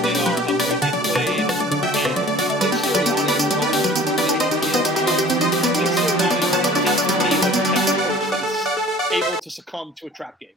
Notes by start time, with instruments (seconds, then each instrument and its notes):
Already playing: analog synth pad B2 G3 A3 D4 G4, riser
0.03 synth arpeggio sound B3, supersaw synth B4 D5, synth pluck D5, closed hi-hat
0.15 synth arpeggio sound D4, supersaw synth G4, synth pluck G4, open hi-hat
0.26 synth arpeggio sound F#3, supersaw synth G4 B4, synth pluck B4, closed hi-hat
0.37 synth arpeggio sound B3, supersaw synth G4, synth pluck G4, closed hi-hat
0.48 synth arpeggio sound D4, synth pluck G4, supersaw synth G4, closed hi-hat
0.59 synth arpeggio sound B3, supersaw synth B4 D5, synth pluck D5, open hi-hat
0.71 synth arpeggio sound D4, supersaw synth G4, synth pluck G4, closed hi-hat
0.82 synth arpeggio sound D3, analog synth pad D3 F#3 A3 F#4 A4, supersaw synth F#5 A5, synth pluck A5, closed hi-hat
0.93 synth arpeggio sound F#3, supersaw synth D5, synth pluck D5, closed hi-hat
1.04 synth arpeggio sound A3, supersaw synth D5, synth pluck D5, open hi-hat
1.15 synth arpeggio sound C3, supersaw synth F#5 A5, synth pluck A5, cross-stick, closed hi-hat
1.27 synth arpeggio sound F#3, supersaw synth D5, synth pluck D5, closed hi-hat
1.38 synth arpeggio sound A3, supersaw synth D5, synth pluck D5, closed hi-hat
1.49 synth arpeggio sound F#3, supersaw synth F#5 A5, synth pluck A5, cross-stick, open hi-hat
1.60 synth arpeggio sound A3, synth pluck D5, supersaw synth D5, closed hi-hat
1.71 synth arpeggio sound D3, synth pluck D5, supersaw synth D5, closed hi-hat
1.82 synth arpeggio sound F#3, supersaw synth E5 G5, synth pluck G5, closed hi-hat
1.94 synth arpeggio sound A3, synth pluck D5, supersaw synth D5, open hi-hat
2.05 synth arpeggio sound C3, supersaw synth C5 E5, synth pluck E5, cross-stick
2.16 synth arpeggio sound F#3, synth pluck D5, supersaw synth D5, closed hi-hat
2.27 synth arpeggio sound A3, synth pluck D5, supersaw synth D5, closed hi-hat
2.39 synth arpeggio sound F#3, supersaw synth F#4 D5, synth pluck D5, open hi-hat
2.50 synth arpeggio sound A3, supersaw synth D5, synth pluck D5, closed hi-hat
2.61 synth arpeggio sound G3, analog synth pad B3 G4, supersaw synth B4 D5, synth pluck D5, closed hi-hat, tambourine
2.72 synth arpeggio sound B3, synth pluck G4, supersaw synth G4, closed hi-hat, tambourine
2.83 synth arpeggio sound D4, synth pluck G4, supersaw synth G4, open hi-hat
2.94 synth arpeggio sound F#3, supersaw synth B4 D5, synth pluck D5, closed hi-hat, tambourine
3.06 synth arpeggio sound B3, synth pluck G4, supersaw synth G4, closed hi-hat, tambourine
3.17 synth arpeggio sound D4, synth pluck G4, supersaw synth G4, closed hi-hat, tambourine
3.28 synth arpeggio sound B3, supersaw synth B4 D5, synth pluck D5, open hi-hat
3.39 synth arpeggio sound D4, synth pluck G4, supersaw synth G4, closed hi-hat, tambourine
3.51 synth arpeggio sound G3, synth pluck G4, supersaw synth G4, closed hi-hat, tambourine
3.62 synth arpeggio sound B3, supersaw synth B4 D5, synth pluck D5, closed hi-hat, tambourine
3.73 synth arpeggio sound D4, synth pluck G4, supersaw synth G4, open hi-hat
3.84 synth arpeggio sound F#3, supersaw synth G4 B4, synth pluck B4, closed hi-hat, tambourine
3.95 synth arpeggio sound B3, synth pluck G4, supersaw synth G4, closed hi-hat, tambourine
4.06 synth arpeggio sound D4, synth pluck G4, supersaw synth G4, closed hi-hat, tambourine
4.18 synth arpeggio sound B3, supersaw synth B4 D5, synth pluck D5, open hi-hat
4.29 synth arpeggio sound D4, synth pluck G4, supersaw synth G4, closed hi-hat, tambourine
4.40 analog synth pad D#3 G3 C4 C5, synth arpeggio sound C4, supersaw synth C5 D#5, synth pluck D#5, closed hi-hat, tambourine
4.51 synth arpeggio sound D#4, synth pluck G4, supersaw synth G4, closed hi-hat, tambourine
4.62 synth pluck G4, synth arpeggio sound G4, supersaw synth G4, open hi-hat
4.74 synth arpeggio sound B3, supersaw synth C5 D#5, synth pluck D#5, closed hi-hat, tambourine
4.85 synth arpeggio sound D#4, synth pluck G4, supersaw synth G4, closed hi-hat, tambourine
4.96 synth pluck G4, synth arpeggio sound G4, supersaw synth G4, closed hi-hat, tambourine
5.07 synth arpeggio sound F#4, supersaw synth C5 D#5, synth pluck D#5, open hi-hat
5.18 synth arpeggio sound G4, supersaw synth G4, synth pluck G4, closed hi-hat, tambourine
5.30 synth arpeggio sound C4, supersaw synth G4, synth pluck G4, closed hi-hat, tambourine
5.41 synth arpeggio sound D#4, supersaw synth C5 D#5, synth pluck D#5, closed hi-hat, tambourine
5.52 synth arpeggio sound G4, supersaw synth G4, synth pluck G4, open hi-hat
5.63 synth arpeggio sound B3, supersaw synth B4 D5, synth pluck D5, closed hi-hat, tambourine
5.74 synth arpeggio sound D#4, supersaw synth G4, synth pluck G4, closed hi-hat, tambourine
5.86 synth arpeggio sound G4, synth pluck G4, supersaw synth G4, closed hi-hat, tambourine
5.97 synth arpeggio sound F#4, supersaw synth C5 D#5, synth pluck D#5, open hi-hat
6.08 synth arpeggio sound G4, supersaw synth G4, synth pluck G4, closed hi-hat, tambourine
6.19 analog synth pad D3 A3 B3 B4, synth arpeggio sound G3, supersaw synth F#5 A5, synth pluck A5, closed hi-hat, tambourine
6.30 synth arpeggio sound B3, supersaw synth D5, synth pluck D5, closed hi-hat, tambourine
6.42 synth arpeggio sound D4, supersaw synth D5, synth pluck D5, open hi-hat
6.53 synth arpeggio sound F#3, supersaw synth F#5 A5, synth pluck A5, closed hi-hat, tambourine
6.64 synth arpeggio sound B3, supersaw synth D5, synth pluck D5, closed hi-hat, tambourine
6.75 synth arpeggio sound D4, supersaw synth D5, synth pluck D5, closed hi-hat, tambourine
6.86 synth arpeggio sound B3, supersaw synth F#5 A5, synth pluck A5, open hi-hat
6.98 synth arpeggio sound D4, supersaw synth D5, synth pluck D5, closed hi-hat, tambourine
7.09 synth arpeggio sound G3, supersaw synth D5, synth pluck D5, closed hi-hat, tambourine
7.20 synth arpeggio sound B3, supersaw synth F#5 A5, synth pluck A5, closed hi-hat, tambourine
7.31 synth arpeggio sound D4, supersaw synth D5, synth pluck D5, open hi-hat
7.42 synth arpeggio sound F#3, supersaw synth B4 G5, synth pluck G5, closed hi-hat, tambourine
7.54 synth arpeggio sound B3, supersaw synth D5, synth pluck D5, closed hi-hat, tambourine
7.65 synth arpeggio sound D4, supersaw synth D5, synth pluck D5, closed hi-hat, tambourine
7.76 synth arpeggio sound B3, supersaw synth F#5 A5, synth pluck A5, open hi-hat
7.87 synth arpeggio sound D4, synth pluck D5, supersaw synth D5, closed hi-hat, tambourine
7.98 supersaw synth D5 F#5
8.10 supersaw synth A4
8.21 supersaw synth A4
8.32 supersaw synth D5 F#5
8.43 supersaw synth A4
8.54 supersaw synth A4
8.66 supersaw synth D5 F#5
8.77 supersaw synth A4
8.88 supersaw synth A4
8.99 supersaw synth D5 F#5
9.10 supersaw synth A4
9.21 supersaw synth C5 E5
9.33 supersaw synth A4